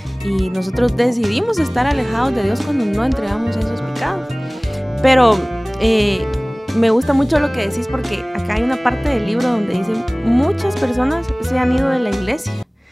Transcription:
Already playing: D#3 A#3 D#4
0.05 C2 D#4 G4, snare
0.20 D#4 F#4 A4, closed hi-hat
0.39 A4, kick
0.55 G4, closed hi-hat
0.73 C2 F3 A#3 D#4 G4
0.89 C3, kick, closed hi-hat
1.23 G2 F3 A#3 D#4 A4, snare, closed hi-hat
1.57 F2 F3 A#3 D#4 G4, open hi-hat
1.76 A#1
1.91 C2 A#2 F3 A3 D#4 G4 A4, kick, crash
2.25 G3 G4, closed hi-hat
2.44 G2 F3 A#3 D#4 A4
2.59 D#3 D#4, snare, closed hi-hat
2.79 D#4 A4, snare
2.93 C2 D#4 F4, closed hi-hat
3.12 D3 D4, kick
3.28 muted fretless electric bass stroke, closed hi-hat
3.46 G2 F3 A#3 D#4 A#4
3.61 D3 D4, kick, closed hi-hat
3.81 C3
3.95 F3 A#3 D#4 A#4, snare, closed hi-hat
4.29 C3 D#3 F3 A#3 D#4 A#4, closed hi-hat
4.49 snare
4.57 E3 E4
4.63 G1 D3 G3 C4 D4 F4, kick, closed hi-hat
4.98 D2, closed hi-hat
5.15 D3 F3 G3 C4 F4 G4
5.32 snare, closed hi-hat
5.50 A#1 C4 G4
5.65 G3 C4 D4 G4, closed hi-hat
5.84 kick, snare
5.99 C2 A3 A4, closed hi-hat
6.18 C2 D3 G3 C4 E4
6.34 C3, kick, closed hi-hat
6.68 G2 D3 G3 C4 G4, snare, closed hi-hat
6.88 snare
7.02 E2 D3 G3 C4 D4, open hi-hat
7.21 A#1
7.34 F2 D3 G3 C4 E4 C5, kick, closed hi-hat
7.68 A3 A4, closed hi-hat
7.89 C2 D3 G3 C4 E4
8.03 F3 F4, snare, closed hi-hat
8.22 C4 E4
8.38 F2 C4 E4, closed hi-hat
8.56 E3 E4, kick
8.72 muted fretless electric bass stroke, closed hi-hat
8.90 C2 D3 G3 C4 E4
9.04 E3 E4, kick, closed hi-hat
9.24 F3
9.39 D3 E3 G3 C4 E4, snare, closed hi-hat
9.73 D3 F3 G3 C4 F4 G4, closed hi-hat
9.93 snare
10.07 B1 E3 A3 D4 E4 F#4, kick, closed hi-hat
10.41 F#2, closed hi-hat
10.60 E3 G#3 A3 D4 F#4 G#4
10.76 snare, closed hi-hat
10.94 B1 D4 G#4
11.10 A3 D4 A4, closed hi-hat
11.29 kick
11.44 E2 B3 B4, closed hi-hat
11.62 E2 F#3 B3 E4 G#4
11.78 E3, kick, closed hi-hat
12.12 B1 F#3 B3 E4 G#4, snare, closed hi-hat
12.45 G#2 F#3 B3 E4 G#4, open hi-hat

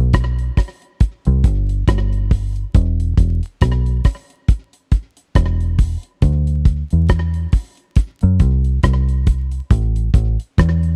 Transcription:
Already playing: B1
0.13 kick, cross-stick, closed hi-hat
0.39 closed hi-hat
0.57 kick, cross-stick, open hi-hat
0.82 closed hi-hat
1.00 kick, closed hi-hat
1.25 C2, closed hi-hat
1.44 G1, kick, closed hi-hat
1.69 closed hi-hat
1.88 G1, kick, cross-stick, closed hi-hat
2.13 closed hi-hat
2.31 kick, open hi-hat
2.56 closed hi-hat
2.74 E1, kick, closed hi-hat
3.00 closed hi-hat
3.17 E1, kick, closed hi-hat
3.43 closed hi-hat
3.61 B1, kick, cross-stick, closed hi-hat
3.86 closed hi-hat
4.04 kick, cross-stick, open hi-hat
4.30 closed hi-hat
4.48 kick, closed hi-hat
4.73 closed hi-hat
4.92 kick, closed hi-hat
5.17 closed hi-hat
5.35 E1, kick, cross-stick, closed hi-hat
5.61 closed hi-hat
5.79 kick, open hi-hat
6.03 closed hi-hat
6.22 D2, kick, closed hi-hat
6.47 closed hi-hat
6.65 kick, closed hi-hat
6.90 E2, closed hi-hat
7.09 kick, cross-stick, closed hi-hat
7.34 closed hi-hat
7.52 kick, open hi-hat
7.77 closed hi-hat
7.96 kick, closed hi-hat
8.21 F#2, closed hi-hat
8.39 C2, kick, closed hi-hat
8.64 closed hi-hat
8.83 C2, kick, cross-stick, closed hi-hat
9.09 closed hi-hat
9.27 kick, closed hi-hat
9.51 closed hi-hat
9.70 A1, kick, closed hi-hat
9.96 closed hi-hat
10.14 A1, kick, closed hi-hat
10.40 closed hi-hat
10.58 E2, kick, cross-stick, closed hi-hat
10.83 closed hi-hat

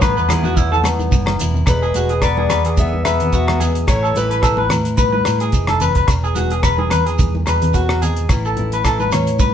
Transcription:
Already playing: A1 A2 E3 A3 B3 E4
0.01 E3 B4, kick, cross-stick, high conga, low agogo, shekere
0.17 E2 B4, shekere
0.29 E4 G#4, cross-stick, closed hi-hat, high conga, low conga, low agogo, shekere
0.44 F#4, high conga, shekere
0.57 E2 E4, kick, shekere
0.71 A4, low conga, shekere
0.84 B3, cross-stick, closed hi-hat, high conga, low agogo, shekere
0.99 high conga, shekere
1.11 F#1 E3, kick, high conga, shekere
1.26 cross-stick, high conga, low agogo
1.39 E1 E4, closed hi-hat, low conga, shekere
1.54 low conga, shekere
1.66 E1 E2 G#3 B3 B4, kick, cross-stick, closed hi-hat, low agogo, shekere
1.82 G#4, shekere
1.94 E1 F#4 G#4, closed hi-hat, high conga, shekere
2.09 G#4, closed hi-hat, shekere
2.22 E3 B3 B4 D5, muted nylon-string guitar stroke, kick, cross-stick, closed hi-hat, low agogo, shekere
2.37 G#4, high conga
2.49 E2 G#4 B4, cross-stick, closed hi-hat, low conga, low agogo, shekere
2.65 G#4, closed hi-hat, shekere
2.77 G#3 B3 E5, kick, closed hi-hat, high conga, shekere
2.93 high conga
3.05 E2 B2 B3 G#4 B4 E5, cross-stick, closed hi-hat, low agogo, shekere
3.20 closed hi-hat, low conga, shekere
3.32 E2 B3 F#4, kick, closed hi-hat, shekere
3.48 cross-stick, high conga, low agogo
3.60 G#3 G#4, closed hi-hat, low conga, shekere
3.75 closed hi-hat, shekere
3.87 A1 A2 A3 E4 C#5, kick, cross-stick, closed hi-hat, low agogo, shekere
4.03 A4, shekere
4.15 A1 E3 E4 B4, closed hi-hat, high conga, shekere
4.31 B4, closed hi-hat, shekere
4.42 E3 A4, kick, cross-stick, closed hi-hat, low agogo, shekere
4.57 B4, high conga
4.69 A2 E4, cross-stick, closed hi-hat, low conga, low agogo, shekere
4.85 closed hi-hat, shekere
4.97 B3 B4, kick, closed hi-hat, high conga, shekere
5.13 B4, high conga
5.25 E2 A2 E4, cross-stick, closed hi-hat, low agogo, shekere
5.40 G#4, closed hi-hat, shekere
5.52 F1 G#2, kick, closed hi-hat, shekere
5.67 A4, cross-stick, high conga, low agogo
5.80 F#2 B4, closed hi-hat, low conga, shekere
5.95 B4, kick, closed hi-hat, shekere
6.07 E1 E2 B3, kick, cross-stick, closed hi-hat, low agogo, shekere
6.24 G#4, shekere
6.35 E1 F#4 G#4, closed hi-hat, high conga, shekere
6.50 G#4, closed hi-hat, shekere
6.63 E3 B3 B4, kick, cross-stick, closed hi-hat, low agogo, shekere
6.78 G#4, high conga
6.90 E2 B4, cross-stick, closed hi-hat, low conga, low agogo, shekere
7.06 G#4, closed hi-hat, shekere
7.19 muted nylon-string guitar stroke, kick, closed hi-hat, high conga, shekere
7.35 high conga
7.46 E2 B2 G#4 B4, cross-stick, closed hi-hat, low agogo, shekere
7.62 closed hi-hat, low conga, shekere
7.74 E2 F#2 F#4, kick, closed hi-hat, shekere
7.89 cross-stick, low agogo
8.01 G#2 G#4, closed hi-hat, low conga, shekere
8.16 closed hi-hat, shekere
8.29 A1 A2 E3 B3 E4, kick, cross-stick, closed hi-hat, low agogo, shekere
8.45 A4, shekere
8.57 A1 E4, closed hi-hat, high conga
8.72 B4, closed hi-hat, shekere
8.85 E3 E4 A4, kick, cross-stick, closed hi-hat, low agogo, shekere
8.99 B4, high conga, shekere
9.12 A2 E4 C#5, cross-stick, closed hi-hat, low conga, low agogo, shekere
9.27 closed hi-hat, shekere
9.39 B3 B4, kick, closed hi-hat, high conga, shekere

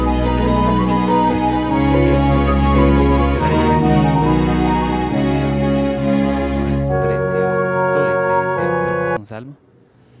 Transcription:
Already playing: B1 B2 G#3 D#4 G#4
0.04 B2 B3 G#4 D#5 G#5
0.25 D#4 G#4 B4 A#5
0.46 B3 D#4 G#4 D#5 B5
0.67 B3 D#4 B4
0.77 C#6
0.87 B2 B3 G#4 D#5 B5
1.07 D#4 G#4 B4 A#5
1.29 B3 D#4 G#4 D#5 G#5
1.50 B3 D#4 B4 G#5
1.71 C#2 C#3 C#4 G#4 C#5 A#5
1.92 F4 G#4 B4 C#5 B5
2.12 C#4 F4 G#4 C#5 C#6
2.34 B3 F4 B4 C#5
2.46 D#6
2.54 G#3 C#4 G#4 C#5 C#6
2.76 F4 G#4 B4 C#5 B5
2.97 C#4 F4 G#4 C#5 B5
3.17 B3 F4 B4 C#5 C#6
3.38 D#2 D#3 D#4 F#4 A#4 A#5
3.51 B5
3.61 A#4 A#5
3.81 C#2 C#3 D#4 F#4 A#4 F#5
4.02 D#4 G#5
4.13 A#5
4.23 B1 B2 D#4 F#4 G#4 B5
4.45 F#4 F#5
4.66 D#4 A#5
4.89 G#3 G#5
5.12 C#2 C#3 C#4 F#4 G#4 D#5
5.36 G#4
5.56 C#4 F#4 G#4 C#5
5.81 C#4
6.01 C#2 C#3 C#4 F4 G#4
6.25 G#4
6.46 F4
6.69 C#4
6.88 F#2 F#3 A#4 C#5 F#5
7.11 A#3
7.33 F#4
7.51 C#5 C#6
7.73 C#3 A#5
7.95 A#3
8.16 F#4
8.37 C#5
8.56 F2 F3 B4 G#5
8.78 B3
8.99 G#4

